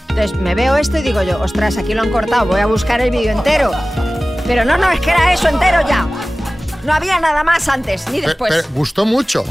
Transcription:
0.10 0.27 C#2 loud
0.10 1.52 G#3 medium
0.10 1.52 C#4 medium
0.10 1.52 F4 medium
0.10 1.52 G#4 medium
0.10 0.78 A#4 loud
0.10 kick loud
0.10 closed hi-hat medium
0.22 closed hi-hat medium
0.34 kick medium
0.34 closed hi-hat medium
0.46 0.55 C#2 loud
0.46 closed hi-hat soft
0.58 0.75 C#2 loud
0.58 snare loud
0.58 closed hi-hat medium
0.70 closed hi-hat soft
0.82 0.99 C#2 loud
0.82 closed hi-hat medium
0.94 closed hi-hat medium
1.07 1.24 C#2 loud
1.07 2.02 G#4 medium
1.07 closed hi-hat medium
1.19 closed hi-hat medium
1.31 1.48 C#2 loud
1.31 kick medium
1.31 closed hi-hat medium
1.43 closed hi-hat medium
1.55 1.72 C#2 loud
1.55 2.03 G#3 soft
1.55 2.03 C#4 soft
1.55 2.03 F4 soft
1.55 2.02 G#4 medium
1.55 snare loud
1.55 closed hi-hat medium
1.67 closed hi-hat medium
1.79 1.96 F#1 medium
1.79 closed hi-hat medium
1.91 closed hi-hat medium
2.03 2.20 G#1 loud
2.03 3.93 A#3 medium
2.03 3.93 D#4 medium
2.03 3.93 G#4 medium
2.03 2.26 G#4 medium
2.03 3.93 A#4 medium
2.03 closed hi-hat medium
2.16 closed hi-hat medium
2.28 2.53 A#4 medium
2.28 closed hi-hat medium
2.40 2.48 G#1 medium
2.40 closed hi-hat soft
2.52 2.69 G#1 loud
2.52 3.20 D#5 medium
2.52 snare loud
2.52 closed hi-hat medium
2.64 closed hi-hat soft
2.76 2.93 G#1 loud
2.76 kick loud
2.76 closed hi-hat medium
2.88 closed hi-hat medium
3.00 3.17 G#1 loud
3.00 closed hi-hat medium
3.12 closed hi-hat medium
3.24 3.41 G#1 loud
3.24 closed hi-hat medium
3.37 closed hi-hat medium
3.48 3.66 G#1 loud
3.48 3.55 D#5 loud
3.48 snare loud
3.48 closed hi-hat medium
3.61 closed hi-hat medium
3.73 3.90 G#1 medium
3.73 3.97 F#5 loud
3.73 closed hi-hat medium
3.85 closed hi-hat medium
3.97 4.14 A#1 loud
3.97 5.87 A#3 medium
3.97 5.87 C#4 medium
3.97 5.87 F4 medium
3.97 5.87 A#4 medium
3.97 4.21 F5 loud
3.97 kick loud
3.97 closed hi-hat medium
4.09 closed hi-hat medium
4.21 4.69 D#5 loud
4.21 kick loud
4.21 closed hi-hat medium
4.33 4.42 A#1 loud
4.33 closed hi-hat soft
4.45 4.62 A#1 medium
4.45 snare loud
4.45 closed hi-hat medium
4.57 closed hi-hat soft
4.69 4.86 A#1 loud
4.69 4.92 C#5 medium
4.69 closed hi-hat medium
4.81 closed hi-hat medium
4.94 5.11 A#1 loud
4.94 5.19 C#5 medium
4.94 closed hi-hat medium
5.06 closed hi-hat medium
5.18 5.35 A#1 medium
5.18 5.25 A#4 medium
5.18 kick medium
5.18 closed hi-hat medium
5.30 closed hi-hat medium
5.42 5.68 A#1 loud
5.42 5.67 A#4 medium
5.42 snare loud
5.42 closed hi-hat medium
5.54 closed hi-hat medium
5.66 5.83 G#1 medium
5.66 6.11 C#5 medium
5.66 open hi-hat medium
5.78 closed hi-hat medium
5.90 6.07 A#1 loud
5.90 7.80 A#3 medium
5.90 7.80 C#4 medium
5.90 7.80 F4 medium
5.90 7.80 C#5 medium
5.90 closed hi-hat medium
6.03 closed hi-hat medium
6.15 closed hi-hat medium
6.27 6.35 A#1 medium
6.27 closed hi-hat medium
6.39 6.56 A#1 loud
6.39 snare loud
6.39 closed hi-hat medium
6.51 closed hi-hat soft
6.63 6.80 A#1 loud
6.63 kick loud
6.63 closed hi-hat medium
6.75 closed hi-hat medium
6.87 7.04 A#1 loud
6.87 kick loud
6.87 snare medium
6.87 closed hi-hat medium
6.99 snare medium
6.99 closed hi-hat medium
7.11 7.28 A#1 medium
7.11 snare medium
7.11 closed hi-hat medium
7.24 snare medium
7.24 closed hi-hat medium
7.36 7.61 A#1 loud
7.36 snare medium
7.36 closed hi-hat medium
7.48 snare medium
7.48 closed hi-hat medium
7.60 7.77 G#1 medium
7.60 snare loud
7.60 open hi-hat medium
7.72 snare medium
7.72 closed hi-hat medium

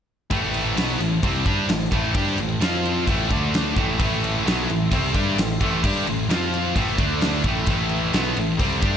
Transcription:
0.30 0.74 A1 medium
0.30 0.76 A2 medium
0.30 0.76 E3 medium
0.30 0.77 A3 loud
0.30 2.59 E4 medium
0.30 3.05 C5 medium
0.30 2.59 A5 medium
0.30 kick loud
0.30 crash medium
0.54 crash medium
0.77 0.98 B1 medium
0.77 0.99 B2 loud
0.77 0.99 F#3 medium
0.77 1.00 B3 loud
0.77 snare loud
0.77 crash medium
0.99 1.21 A1 medium
0.99 1.18 A2 medium
0.99 1.18 E3 medium
0.99 crash medium
1.23 1.44 C2 medium
1.23 1.45 C3 medium
1.23 1.44 G3 medium
1.23 1.46 C4 loud
1.23 kick loud
1.23 crash medium
1.46 1.67 G2 medium
1.46 1.68 G3 medium
1.46 1.69 D4 medium
1.46 1.69 G4 loud
1.46 kick loud
1.46 crash medium
1.69 1.90 A1 medium
1.69 1.88 A2 medium
1.69 1.88 E3 medium
1.69 snare loud
1.69 crash medium
1.92 2.13 A1 loud
1.92 2.15 A2 medium
1.92 2.15 E3 medium
1.92 2.15 A3 loud
1.92 kick loud
1.92 crash medium
2.14 2.37 G2 medium
2.14 2.38 G3 medium
2.14 2.39 D4 loud
2.14 2.39 G4 medium
2.14 kick loud
2.14 crash medium
2.38 2.59 A1 medium
2.38 2.58 A2 medium
2.38 2.58 E3 medium
2.38 crash medium
2.61 3.04 F2 medium
2.61 3.08 F3 medium
2.61 3.08 C4 medium
2.61 3.07 F4 medium
2.61 3.08 F4 loud
2.61 3.30 C6 medium
2.61 snare loud
2.61 crash medium
2.85 crash medium
3.05 3.29 A1 loud
3.05 3.28 A2 loud
3.05 kick loud
3.05 crash medium
3.09 3.31 A2 medium
3.09 3.31 E3 medium
3.09 3.31 A3 loud
3.09 6.29 A4 medium
3.09 3.32 E5 medium
3.29 3.73 D2 loud
3.29 3.77 D3 medium
3.29 3.75 A3 medium
3.29 3.77 D5 medium
3.29 3.77 D6 medium
3.29 kick loud
3.29 crash medium
3.33 3.77 A3 medium
3.33 3.77 D4 loud
3.54 snare loud
3.54 crash medium
3.77 3.98 A1 medium
3.77 4.00 A2 medium
3.77 4.00 E3 medium
3.77 4.00 A3 medium
3.77 6.29 E5 medium
3.77 6.97 C6 medium
3.77 kick loud
3.77 crash medium
4.00 4.43 A1 medium
4.00 4.46 A2 medium
4.00 4.46 E3 medium
4.00 4.46 A3 loud
4.00 kick loud
4.00 crash medium
4.24 crash medium
4.45 4.67 B1 medium
4.45 4.69 B2 medium
4.45 4.69 F#3 loud
4.45 4.69 B3 loud
4.45 snare loud
4.45 crash medium
4.69 4.91 A1 medium
4.69 4.89 A2 medium
4.69 4.89 E3 medium
4.69 crash medium
4.92 5.14 C2 loud
4.92 5.15 C3 medium
4.92 5.13 G3 medium
4.92 5.15 C4 loud
4.92 kick loud
4.92 crash medium
5.14 5.36 G2 loud
5.14 5.37 G3 medium
5.14 5.38 D4 loud
5.14 5.38 G4 medium
5.14 kick loud
5.14 crash medium
5.38 5.59 A1 medium
5.38 5.56 A2 medium
5.38 5.57 E3 medium
5.38 snare loud
5.38 crash medium
5.61 5.82 A1 loud
5.61 5.83 A2 medium
5.61 5.83 E3 medium
5.61 5.84 A3 loud
5.61 kick loud
5.61 crash medium
5.84 6.05 G2 loud
5.84 6.07 G3 medium
5.84 6.07 D4 loud
5.84 6.07 G4 loud
5.84 kick loud
5.84 crash medium
6.06 6.28 A1 medium
6.06 6.25 A2 medium
6.06 6.26 E3 medium
6.06 crash medium
6.29 6.72 F2 loud
6.29 6.75 F3 loud
6.29 6.76 C4 loud
6.29 6.76 F4 medium
6.29 6.76 F4 loud
6.29 6.77 C5 medium
6.29 snare loud
6.29 crash medium
6.54 crash medium
6.76 6.97 A1 medium
6.76 6.98 A2 medium
6.76 6.98 E3 loud
6.76 6.97 A3 loud
6.76 7.42 A4 medium
6.76 6.99 E5 medium
6.76 kick loud
6.76 crash medium
6.98 7.41 D2 medium
6.98 7.43 D3 medium
6.98 7.43 A3 loud
6.98 7.44 D4 medium
6.98 7.45 D5 medium
6.98 7.45 D6 medium
6.98 kick loud
6.98 crash medium
7.21 snare loud
7.21 crash medium
7.43 7.66 A1 medium
7.43 7.65 A2 medium
7.43 7.66 E3 medium
7.43 7.67 A3 medium
7.43 8.97 A4 medium
7.43 8.97 E5 medium
7.43 8.97 C6 medium
7.43 kick loud
7.43 crash medium
7.66 8.11 A1 medium
7.66 8.13 A2 loud
7.66 8.13 E3 loud
7.66 8.14 A3 medium
7.66 kick loud
7.66 crash medium
7.89 crash medium
8.13 8.35 B1 medium
8.13 8.35 B2 medium
8.13 8.35 F#3 loud
8.13 8.37 B3 loud
8.13 snare loud
8.13 crash medium
8.36 8.58 A1 medium
8.36 8.55 A2 medium
8.36 8.55 E3 medium
8.36 crash medium
8.57 8.81 C2 medium
8.57 8.81 C3 medium
8.57 8.80 G3 loud
8.57 8.81 C4 loud
8.57 kick loud
8.57 crash medium
8.81 8.97 G2 medium
8.81 8.97 G3 medium
8.81 8.97 D4 medium
8.81 8.97 G4 loud
8.81 kick loud
8.81 crash medium

